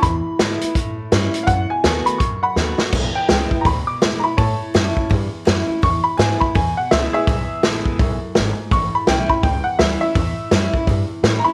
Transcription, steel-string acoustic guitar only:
0.03 E2
0.40 D3 G#3 B3 E4
0.63 B3 E4
0.77 A2
1.12 E3 G3 C#4 E4
1.35 C#4 E4
1.50 B2
1.85 D#3 A3 B3 F#4
2.21 F#2
2.57 D#3 A3 B3 F#4
2.79 B3 F#4
2.95 E2
3.30 D3 G#3 B3 E4
3.52 B3 E4
3.66 B2
4.02 D3 G#3 B3 E4
4.23 B3 E4
4.74 E3 G3 C#4 E4
4.95 C#4 E4
5.10 E2
5.45 E3 G3 C#4 E4
5.67 C#4 E4
5.82 E2
6.18 D3 G#3 B3 E4
6.41 B3 E4
6.55 B2
6.91 D3 G#3 B3 E4
7.14 B3 E4
7.29 E2
7.63 D3 G#3 B3 E4
8.00 F#2
8.37 G#2
8.73 A2
9.10 E3 G3 C#4 E4
9.29 C#4 E4
9.44 E2
9.80 E3 G3 C#4 E4
10.02 C#4 E4
10.16 A2
10.51 E3 G3 C#4 E4
10.75 C#4 E4
10.89 E2
11.24 E3 G3 C#4 E4
11.46 C#4 E4

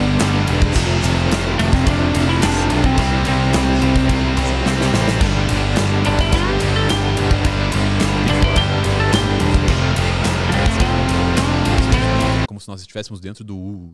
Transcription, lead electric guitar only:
Already playing: B3
1.59 A3
1.74 C4
1.87 D4
2.29 E4
2.43 D4
2.86 C4
3.28 C4
6.07 D4
6.21 E4
6.34 G4
6.76 A4
6.90 G4
8.30 D4
8.44 E4
8.57 G4
9.00 A4
9.14 G4
10.49 F3
10.54 G3
10.67 A3
10.81 C4
11.37 D4
11.82 C4
11.94 C4

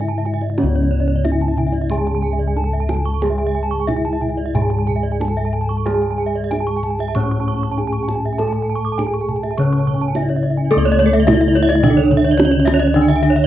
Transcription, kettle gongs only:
Already playing: G#2
0.58 C#4
0.63 C#2
1.25 D4
2.56 D4
3.23 G#4
3.88 D4
4.54 G#2
5.20 D4
5.86 G#4
6.52 D4
7.16 A2
7.78 D4
8.39 A4
8.99 D4
9.58 C#3
10.15 D4
10.71 A4
10.77 C#2
11.27 D4
12.39 D4
12.94 D4

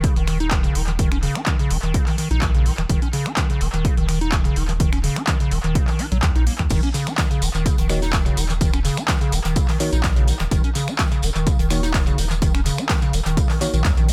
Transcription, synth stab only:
7.90 A#3 D#4 F#4 C#5
9.80 A#3 D#4 F#4 C#5
11.71 A#3 D#4 F#4 C#5
13.61 A#3 D#4 F#4 C#5

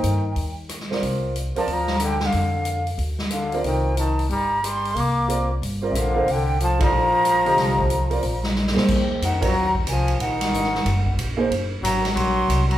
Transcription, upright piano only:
0.90 C4 F4 A#4 D5
1.56 C4 F4 A#4 D5
3.53 C4 F4 A#4 D5
5.28 C4 F4 A#4 D5
5.82 C4 F4 A#4 D5
6.14 C4 F4 A#4 C5
6.79 D#4 A4 D5 F5
7.45 D3 G4 C5 D#5
8.10 C4 F4 A#4 D5
8.74 A#3 D#4 G#4 C5
9.40 C4 F4 A#4 C#5
11.37 A#3 D#4 G#4 C5

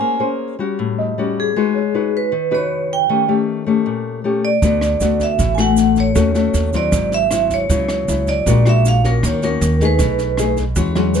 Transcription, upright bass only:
4.62 D2
5.00 D2
5.39 A1
6.16 D#2
6.54 D#2
6.92 G#1
7.70 C#2
8.08 C#2
8.46 A#1
9.23 D#2
9.61 D#2
10.00 B1
10.76 E2

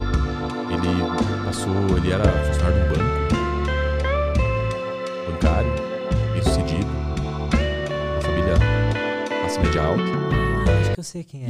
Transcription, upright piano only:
Already playing: B4
2.23 D4 A4 C5 E5
6.46 C4 F#4 A4 E5
10.66 F4 A4 B4 D5

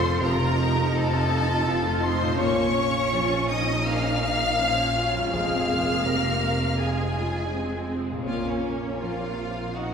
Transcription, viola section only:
0.03 A3 F4
0.21 F3 C4
0.41 A3 F4
0.58 F3 C4
0.76 A3 F4
0.95 F3 C4
1.12 A3 F4
1.31 F3 C4
1.50 A3 F4
1.68 F3 C4
1.85 A3 F4
2.04 F3 C4
2.22 A3 F4
2.40 A#3 C#4
2.77 C#4
3.87 A#3 C#4
4.23 A#3
4.60 F3 C#4
4.97 F#3
5.34 G#3 C4
5.70 A#3
6.06 C4
6.80 G#3 C4
7.17 C#3
7.54 G#3 C4
8.28 A#3 C#4
9.02 C3
9.75 A#3 D#4

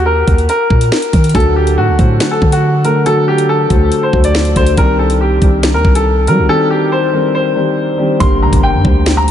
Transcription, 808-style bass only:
Already playing: D#2
0.28 D#2
0.70 A#2
1.13 D#3
1.35 D2
1.77 A2
1.88 D2
1.99 A2
2.42 D3
3.70 D2
4.13 D2
4.56 D2
4.78 C2
5.42 C2
5.74 D#2
5.85 C2
6.28 G3
6.38 C2
8.21 G1
8.42 D2
8.53 G1
8.74 G2
8.85 D2

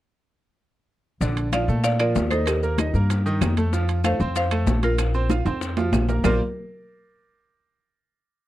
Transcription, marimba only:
1.53 D5 F5
1.84 D5 F5
2.00 A#4 D5
2.31 A4 C5
2.46 G4 A#4
4.05 C5 F5
4.37 C5 F5
4.84 F4 A#4
6.24 A#4

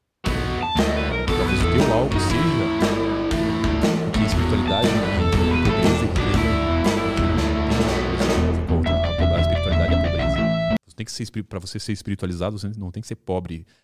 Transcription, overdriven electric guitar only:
0.24 B2 F#3 B3
0.59 muted overdriven electric guitar stroke
0.76 D3 A3 D4
1.09 B2 F#3
1.27 B2 F#3 B3
1.59 E3 B3 E4
1.78 B2 F#3
2.11 F#3 C#4 F#4
2.29 A2 E3 A3
2.80 G2 D3 G3
3.31 A2 E3 A3
3.63 D3 A3 D4
3.81 A2 E3
4.13 A3 E4 A4
4.33 E2 B2 E3
4.66 muted overdriven electric guitar stroke
4.83 G2 D3 G3
5.15 E2 B2
5.32 E2 B2 E3
5.65 A2 E3 A3
5.83 E2 B2
6.15 B2 F#3 B3
6.34 D3 A3 D4
6.67 E2 B2 E3
6.84 G2 D3 G3
7.17 E2 B2 E3
7.34 D3 A3 D4
7.84 B2 F#3 B3
8.35 E2 B2
8.69 E2 B2
8.86 E2 C#3
9.19 E2 C#3
9.37 E2 D3
9.71 E2 D3
9.88 E2 C#3
10.20 E2 C#3
10.38 A2 E3
10.71 A2 E3

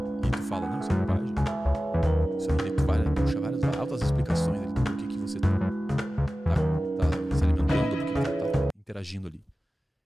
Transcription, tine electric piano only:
Already playing: G#3 C#4 E4 B4
0.53 B4 G#5
0.62 A#4 F#5
0.80 G#4 E5
0.90 G#3 E4 F#4 B4
1.38 B4 G#5
1.48 G#4 E5
1.66 E4 C#5
1.94 D#4 B4
2.03 E3 C#4 D#4 A#4
2.10 F#3
3.16 E3 C#4 D#4 B4
4.29 G#3 C#4 E4 B4
5.43 G#3 E4 F#4 B4
6.56 F#3 C#4 D#4 A#4
7.70 D#3 C#4 D#4 B4
7.76 E3
8.17 G#4 E5
8.27 E4 C#5
8.45 D#4 B4
8.55 C#4 A#4

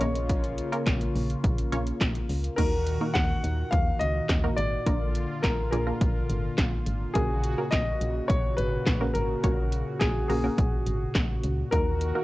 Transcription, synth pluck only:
0.01 A#3 C#4 F4 A#4
0.72 A#3 C#4 F4 A#4
1.72 A#3 C#4 F4 C#5
2.58 A#3 D#4 F#4 A#4
3.01 A#3 D#4 F#4 A#4
4.44 A#3 D#4 F#4 A#4
4.87 A#3 D4 F4 A#4
5.72 A#3 D4 F4 G#4
5.87 A#3 D4 F4 A#4
7.15 A#3 C#4 F#4 A#4
7.58 A#3 C#4 F#4 A#4
9.01 A#3 C#4 F#4 A#4
9.44 A#3 C#4 F#4 C#5
10.29 A#3 C#4 F#4 A#4
10.44 A#3 C#4 F#4 A#4
11.72 A#3 D#4 F#4 A#4
12.15 A#3 D#4 F#4 A#4

